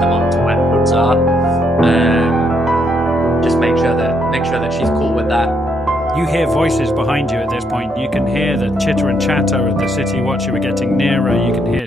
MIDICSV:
0, 0, Header, 1, 2, 480
1, 0, Start_track
1, 0, Key_signature, 0, "major"
1, 0, Tempo, 715137
1, 1205, Time_signature, 4, 2, 24, 8
1, 1683, Tempo, 741656
1, 2643, Tempo, 816327
1, 4563, Tempo, 842697
1, 5523, Tempo, 807537
1, 6003, Tempo, 766284
1, 7283, End_track
2, 0, Start_track
2, 0, Title_t, "Grand piano"
2, 0, Program_c, 0, 0
2, 0, Control_c, 0, 64, 127
2, 0, Note_on_c, 0, 29, 70
2, 0, Note_on_c, 0, 41, 81
2, 0, Note_on_c, 0, 60, 53
2, 0, Note_on_c, 0, 68, 57
2, 0, Note_on_c, 0, 72, 64
2, 0, Note_on_c, 0, 77, 64
2, 0, Note_on_c, 0, 80, 81
2, 9, Note_off_c, 0, 77, 0
2, 9, Note_on_c, 0, 77, 64
2, 76, Note_off_c, 0, 80, 0
2, 138, Note_on_c, 0, 74, 62
2, 199, Note_off_c, 0, 77, 0
2, 220, Note_off_c, 0, 29, 0
2, 224, Note_off_c, 0, 41, 0
2, 258, Note_on_c, 0, 48, 57
2, 324, Note_off_c, 0, 74, 0
2, 381, Note_off_c, 0, 60, 0
2, 381, Note_on_c, 0, 60, 58
2, 445, Note_off_c, 0, 48, 0
2, 487, Note_off_c, 0, 68, 0
2, 487, Note_on_c, 0, 68, 56
2, 568, Note_off_c, 0, 60, 0
2, 612, Note_on_c, 0, 77, 61
2, 683, Note_off_c, 0, 68, 0
2, 734, Note_off_c, 0, 72, 0
2, 734, Note_on_c, 0, 72, 62
2, 806, Note_off_c, 0, 77, 0
2, 855, Note_on_c, 0, 80, 65
2, 925, Note_off_c, 0, 72, 0
2, 966, Note_on_c, 0, 77, 61
2, 1043, Note_off_c, 0, 80, 0
2, 1085, Note_on_c, 0, 74, 58
2, 1156, Note_off_c, 0, 77, 0
2, 1192, Note_on_c, 0, 28, 72
2, 1201, Note_on_c, 0, 40, 78
2, 1203, Note_off_c, 0, 74, 0
2, 1216, Control_c, 0, 64, 0
2, 1307, Note_on_c, 0, 64, 52
2, 1322, Control_c, 0, 64, 127
2, 1431, Note_on_c, 0, 71, 57
2, 1506, Note_off_c, 0, 64, 0
2, 1556, Note_on_c, 0, 79, 62
2, 1629, Note_off_c, 0, 71, 0
2, 1679, Note_on_c, 0, 76, 63
2, 1750, Note_off_c, 0, 79, 0
2, 1788, Note_on_c, 0, 83, 80
2, 1868, Note_off_c, 0, 76, 0
2, 1919, Note_on_c, 0, 79, 59
2, 1982, Note_off_c, 0, 83, 0
2, 2041, Note_on_c, 0, 74, 56
2, 2107, Note_off_c, 0, 79, 0
2, 2121, Note_off_c, 0, 28, 0
2, 2126, Note_off_c, 0, 40, 0
2, 2155, Note_on_c, 0, 47, 54
2, 2228, Note_off_c, 0, 74, 0
2, 2277, Note_on_c, 0, 64, 55
2, 2347, Note_off_c, 0, 47, 0
2, 2408, Note_on_c, 0, 71, 55
2, 2470, Note_off_c, 0, 64, 0
2, 2528, Note_on_c, 0, 79, 52
2, 2599, Note_off_c, 0, 71, 0
2, 2651, Note_on_c, 0, 76, 59
2, 2716, Note_off_c, 0, 79, 0
2, 2774, Note_on_c, 0, 83, 56
2, 2833, Note_off_c, 0, 76, 0
2, 2889, Note_on_c, 0, 79, 55
2, 2956, Note_off_c, 0, 83, 0
2, 3011, Note_on_c, 0, 74, 47
2, 3077, Note_off_c, 0, 79, 0
2, 3128, Note_off_c, 0, 74, 0
2, 3129, Note_on_c, 0, 38, 65
2, 3130, Control_c, 0, 64, 0
2, 3226, Control_c, 0, 64, 127
2, 3258, Note_on_c, 0, 64, 45
2, 3384, Note_on_c, 0, 72, 49
2, 3450, Note_off_c, 0, 64, 0
2, 3504, Note_on_c, 0, 78, 56
2, 3572, Note_off_c, 0, 72, 0
2, 3631, Note_on_c, 0, 76, 56
2, 3690, Note_off_c, 0, 78, 0
2, 3750, Note_on_c, 0, 84, 71
2, 3812, Note_off_c, 0, 76, 0
2, 3862, Note_on_c, 0, 78, 52
2, 3929, Note_off_c, 0, 84, 0
2, 3977, Note_on_c, 0, 74, 48
2, 4044, Note_off_c, 0, 78, 0
2, 4066, Note_off_c, 0, 38, 0
2, 4101, Note_on_c, 0, 45, 51
2, 4161, Note_off_c, 0, 74, 0
2, 4220, Note_on_c, 0, 64, 46
2, 4283, Note_off_c, 0, 45, 0
2, 4337, Note_on_c, 0, 72, 50
2, 4403, Note_off_c, 0, 64, 0
2, 4461, Note_on_c, 0, 78, 51
2, 4521, Note_off_c, 0, 72, 0
2, 4577, Note_on_c, 0, 76, 50
2, 4641, Note_off_c, 0, 78, 0
2, 4691, Note_on_c, 0, 84, 50
2, 4759, Note_off_c, 0, 76, 0
2, 4816, Note_on_c, 0, 78, 49
2, 4878, Note_off_c, 0, 84, 0
2, 4930, Note_on_c, 0, 74, 49
2, 5002, Note_off_c, 0, 78, 0
2, 5046, Note_off_c, 0, 74, 0
2, 5052, Control_c, 0, 64, 0
2, 5058, Note_on_c, 0, 36, 51
2, 5060, Note_on_c, 0, 74, 47
2, 5158, Control_c, 0, 64, 127
2, 5182, Note_on_c, 0, 71, 40
2, 5244, Note_off_c, 0, 74, 0
2, 5303, Note_on_c, 0, 43, 40
2, 5365, Note_off_c, 0, 71, 0
2, 5421, Note_on_c, 0, 76, 58
2, 5485, Note_off_c, 0, 43, 0
2, 5534, Note_on_c, 0, 74, 46
2, 5538, Note_on_c, 0, 62, 43
2, 5606, Note_off_c, 0, 76, 0
2, 5660, Note_on_c, 0, 60, 35
2, 5661, Note_on_c, 0, 71, 46
2, 5725, Note_off_c, 0, 74, 0
2, 5727, Note_off_c, 0, 62, 0
2, 5775, Note_off_c, 0, 60, 0
2, 5776, Note_on_c, 0, 43, 44
2, 5778, Note_on_c, 0, 62, 41
2, 5847, Note_off_c, 0, 71, 0
2, 5890, Note_on_c, 0, 76, 44
2, 5960, Note_off_c, 0, 43, 0
2, 5961, Note_off_c, 0, 62, 0
2, 5987, Note_off_c, 0, 36, 0
2, 6010, Note_on_c, 0, 86, 35
2, 6012, Note_on_c, 0, 43, 44
2, 6012, Note_on_c, 0, 74, 43
2, 6030, Note_on_c, 0, 95, 35
2, 6050, Note_on_c, 0, 98, 36
2, 6075, Note_off_c, 0, 76, 0
2, 6129, Note_on_c, 0, 71, 42
2, 6196, Note_off_c, 0, 43, 0
2, 6196, Note_off_c, 0, 74, 0
2, 6253, Note_on_c, 0, 43, 42
2, 6311, Note_off_c, 0, 71, 0
2, 6370, Note_on_c, 0, 76, 43
2, 6432, Note_off_c, 0, 43, 0
2, 6489, Note_on_c, 0, 62, 39
2, 6491, Note_on_c, 0, 74, 45
2, 6551, Note_off_c, 0, 76, 0
2, 6598, Note_on_c, 0, 71, 40
2, 6602, Note_on_c, 0, 60, 34
2, 6672, Note_off_c, 0, 62, 0
2, 6673, Note_off_c, 0, 74, 0
2, 6717, Note_off_c, 0, 60, 0
2, 6725, Note_on_c, 0, 43, 42
2, 6728, Note_on_c, 0, 62, 41
2, 6788, Note_off_c, 0, 71, 0
2, 6843, Note_on_c, 0, 76, 42
2, 6913, Note_off_c, 0, 43, 0
2, 6915, Note_off_c, 0, 62, 0
2, 6934, Note_off_c, 0, 86, 0
2, 6944, Note_off_c, 0, 95, 0
2, 6953, Note_off_c, 0, 98, 0
2, 6960, Note_off_c, 0, 76, 0
2, 6965, Note_on_c, 0, 74, 50
2, 6966, Control_c, 0, 64, 0
2, 6968, Note_on_c, 0, 34, 56
2, 7085, Control_c, 0, 64, 127
2, 7088, Note_on_c, 0, 69, 40
2, 7156, Note_off_c, 0, 74, 0
2, 7216, Note_on_c, 0, 41, 43
2, 7279, Note_off_c, 0, 69, 0
2, 7283, Note_off_c, 0, 34, 0
2, 7283, Note_off_c, 0, 41, 0
2, 7283, End_track
0, 0, End_of_file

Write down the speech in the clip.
them on to where the woods are. Um, just make sure that make sure that she's cool with that. You hear voices behind you at this point. You can hear the chitter and chatter of the city watch. You are getting nearer. You can hear